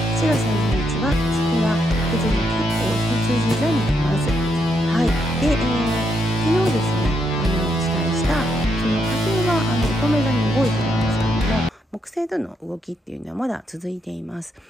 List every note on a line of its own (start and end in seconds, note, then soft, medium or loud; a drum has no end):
0.00 0.68 A1 loud
0.00 0.71 A2 loud
0.32 snare loud
0.32 open hi-hat medium
0.71 1.09 D2 loud
0.71 1.11 D3 loud
0.71 kick loud
1.11 1.87 E2 loud
1.11 1.90 E3 loud
1.11 kick loud
1.11 open hi-hat medium
1.33 snare soft
1.90 2.28 E1 loud
1.90 2.29 E2 loud
1.90 kick loud
1.90 open hi-hat medium
2.29 3.85 A1 medium
2.29 3.87 A2 loud
2.29 kick loud
2.70 open hi-hat medium
3.49 snare loud
3.49 open hi-hat medium
3.88 4.26 D2 loud
3.88 4.27 D3 loud
3.88 kick loud
4.28 5.04 E2 loud
4.28 5.07 E3 loud
4.28 kick loud
4.28 open hi-hat medium
5.07 5.44 E1 medium
5.07 5.46 E2 loud
5.07 kick loud
5.07 open hi-hat medium
5.47 7.02 A1 loud
5.47 7.04 A2 loud
5.47 kick loud
5.87 open hi-hat medium
6.65 snare loud
6.65 open hi-hat medium
7.05 7.42 D2 loud
7.05 7.44 D3 loud
7.05 kick loud
7.44 8.20 E2 loud
7.44 8.22 E3 loud
7.44 kick loud
7.44 open hi-hat medium
8.24 8.61 E1 loud
8.24 8.63 E2 loud
8.24 kick loud
8.24 open hi-hat medium
8.64 9.78 A1 medium
8.64 9.81 A2 loud
8.64 kick loud
9.03 open hi-hat medium
9.82 11.36 A1 medium
9.82 11.39 A2 loud
9.82 kick loud
9.82 snare loud
9.82 open hi-hat medium
10.64 snare medium
10.81 high tom medium
11.01 mid tom medium
11.20 floor tom loud
11.40 11.69 E1 loud
11.40 11.69 E2 loud
11.40 kick loud
11.40 crash loud